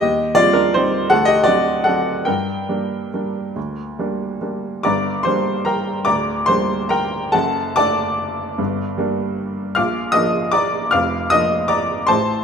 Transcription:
0.00 D#2 G4 D#5
0.35 G3 C4 F4 D5
0.53 D4 A#4
0.74 G3 C4 D#4 C5
1.10 D2 A4 F#5
1.25 G4 D#5
1.44 F#3 C4 D4 F#4 D5
1.84 F#3 C4 D4 A4 F#5
2.25 G2 A#4 G5
2.69 G3 A#3 D4
3.14 G3 A#3 D4
3.56 D2
3.99 G3 A#3 D4
4.41 G3 A#3 D4
4.83 G1 G2 D5 A#5 D6
5.23 G3 A#3 D4 C5 C6
5.65 A#4 G5 A#5
6.05 D1 D2 D5 A#5 D6
6.46 G3 A#3 D4 C5 C6
6.89 A#4 G5 A#5
7.32 F#1 F#2 A4 F#5 A5
7.76 A3 D4 D5 A5 D6
8.58 G1 G2
8.97 G3 A#3 D4
9.75 A#1 A#2 F5 D6 F6
10.12 F3 A#3 D4 D#5 D#6
10.52 D5 A#5 D6
10.91 F1 F2 F5 D6 F6
11.30 F3 A#3 D4 D#5 D#6
11.68 D5 A#5 D6
12.07 A1 A2 C5 A5 C6

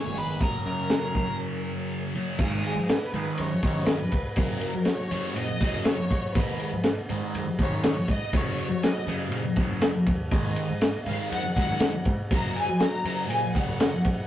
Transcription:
Already playing: G#2 D#3 F#3 G#3 B3 G#4 C#5
0.06 F#1
0.15 G#2 D#3 G#3 B4, closed hi-hat
0.38 F#1 F#2 C#3 F#3 C#4 A#4, kick, closed hi-hat
0.43 A#4
0.66 F#2, closed hi-hat
0.90 snare, closed hi-hat
1.15 F#2, kick, closed hi-hat
2.15 F#2 C#3 F#3
2.39 G#2 D#3 G#3, kick, crash
2.64 G#4, ride
2.76 G#2
2.88 B4, snare, ride
3.13 G#2 D#3 G#3, ride
3.38 F#2 C#5, ride
3.63 G#2 D#3 G#3, kick, ride
3.76 F#2
3.86 B4, snare, ride
4.12 C#2, kick, ride
4.36 F#2 C#3 F#3 A#4, kick, ride
4.61 ride
4.74 F#3
4.85 C#5, snare, ride
5.11 F#2 C#3 F#3, ride
5.35 A#2 D#5, ride
5.60 F#2 C#3 F#3, kick, ride
5.74 F#2
5.85 C#5, snare, ride
6.11 F#2, kick, ride
6.35 G#2 D#3 G#3 B4, kick, ride
6.59 ride
6.73 G#2
6.84 snare, ride
7.09 G#2 D#3 G#3, ride
7.35 F#2, ride
7.59 G#2 D#3 G#3 C#5, kick, ride
7.72 F#2
7.83 snare, ride
8.08 G#2 D#5, kick, ride
8.33 F#2 C#3 F#3 C#5, kick, ride
8.58 ride
8.69 F#3
8.83 D#5, snare, ride
9.07 F#2 C#3 F#3, ride
9.32 A#2, ride
9.56 F#2 C#3 F#3, kick, ride
9.69 F#2
9.81 snare, ride
10.07 D#2, kick, ride
10.31 G#2 D#3 G#3 D#5, kick, ride
10.56 ride
10.70 G#2
10.81 snare, ride
11.05 G#2 G#3 F5, ride
11.09 D#3
11.31 F#2 F#5, ride
11.55 G#2 D#3 G#3 F#5, kick, ride
11.70 F#2
11.80 snare, ride
12.05 G#2, kick, ride
12.31 F#2 C#3 F#3 A#5, kick, ride
12.56 G#5, ride
12.69 F#3
12.80 A#5, snare, ride
13.04 F#2 C#3 F#3, ride
13.30 A#2 G#5, ride
13.55 F#2 C#3 F#3 F#5, kick, ride
13.68 F#2
13.80 snare, ride
14.05 F#2, kick, ride

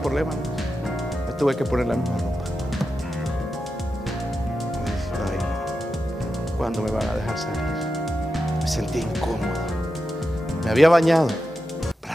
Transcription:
Already playing: D#2 D#3 F#3 A#3 C#4 D#4 F#4 C#5 F5
0.04 D#5, kick, closed hi-hat, shaker
0.17 A#1, high conga
0.31 closed hi-hat, shaker
0.44 A#1, closed hi-hat, shaker
0.58 C#5, kick, snare, closed hi-hat, shaker
0.73 shaker
0.83 D#3 D#4 F#4 C#5 D#5 F5, high conga, low conga, shaker
0.99 closed hi-hat, shaker
1.08 F2 D#3 F3 A3 C4 F4 A4, kick, closed hi-hat
1.13 C5 D#5, shaker
1.27 shaker
1.38 C5, closed hi-hat, low conga, shaker
1.52 closed hi-hat, shaker
1.65 F5, kick, closed hi-hat, low conga, shaker
1.78 high conga, shaker
1.92 F2, low conga, shaker
2.06 closed hi-hat, shaker
2.13 F5
2.19 D#5, kick, closed hi-hat, shaker
2.32 F1, shaker
2.46 closed hi-hat, low conga, shaker
2.59 C2, closed hi-hat, shaker
2.72 kick, snare, closed hi-hat, shaker
2.87 shaker
2.99 F2, closed hi-hat, shaker
3.12 D#2, closed hi-hat, shaker
3.23 A#1 C#3 F3 G#3 A#3 F4 G#4, kick, closed hi-hat
3.27 C5 C#5, shaker
3.40 low conga, shaker
3.53 G#5, closed hi-hat, low conga, shaker
3.66 closed hi-hat, shaker
3.79 kick, closed hi-hat, shaker
3.93 high conga, shaker
4.06 A#1 F5, snare, low conga, shaker
4.20 closed hi-hat, shaker
4.33 kick, closed hi-hat, shaker
4.46 A#2, high conga
4.60 closed hi-hat, shaker
4.73 F1, closed hi-hat, shaker
4.86 D#5, kick, snare, closed hi-hat, shaker
5.01 shaker
5.11 A#3 F4 G#4 C5 C#5, high conga, low conga, shaker
5.27 closed hi-hat, shaker
5.37 A#1 A#3 F4 G#4, kick, closed hi-hat
5.41 A#4 C#5, shaker
5.55 shaker
5.67 closed hi-hat, low conga, shaker
5.81 closed hi-hat, shaker
5.94 kick, closed hi-hat, low conga, shaker
6.07 high conga, shaker
6.20 A#1, low conga, shaker
6.34 closed hi-hat, shaker
6.47 kick, closed hi-hat, shaker
6.61 A#2
6.74 closed hi-hat, low conga, shaker
6.87 F1, closed hi-hat, shaker
7.01 kick, snare, closed hi-hat, shaker
7.15 shaker
7.26 D#3 F#3 A#3 C#4 D#4 F#4 C#5 F5, shaker
7.41 closed hi-hat, shaker
7.51 D#2 D#3 D#4 F#4, kick, closed hi-hat
7.55 C#5 D#5 F5, shaker
7.68 low conga, shaker
7.81 closed hi-hat, low conga, shaker
7.95 F5, closed hi-hat, shaker
8.08 kick, closed hi-hat, shaker
8.21 high conga, shaker
8.34 D#2 F#5, snare, low conga, shaker
8.48 closed hi-hat, shaker
8.61 D#5, kick, closed hi-hat, shaker
8.74 A#1, high conga
8.88 closed hi-hat, shaker
9.01 A#1 C#5, closed hi-hat, shaker
9.15 kick, snare, closed hi-hat, shaker
9.30 shaker
9.40 D#3 D#4 F#4 A#4 C#5 F5, high conga, low conga, shaker
9.55 closed hi-hat, shaker
9.65 F2 F3 A3 C4 F4 A4, kick, closed hi-hat
9.69 A4 C5 D#5, shaker
9.83 shaker
9.95 A4, closed hi-hat, low conga, shaker
10.09 closed hi-hat, shaker
10.22 kick, closed hi-hat, low conga, shaker
10.35 high conga, shaker
10.49 F2, closed hi-hat, low conga, shaker
10.63 closed hi-hat, shaker
10.76 closed hi-hat, shaker
10.90 shaker
11.02 closed hi-hat, low conga, shaker
11.16 closed hi-hat, shaker
11.29 C5, snare, closed hi-hat, shaker
11.44 shaker
11.56 closed hi-hat, shaker
11.69 closed hi-hat, shaker
11.79 A#1 C#3 G#3 A#3 F4 G#4, kick, closed hi-hat, crash, high bongo
11.83 F3 A#4 C#5, shaker

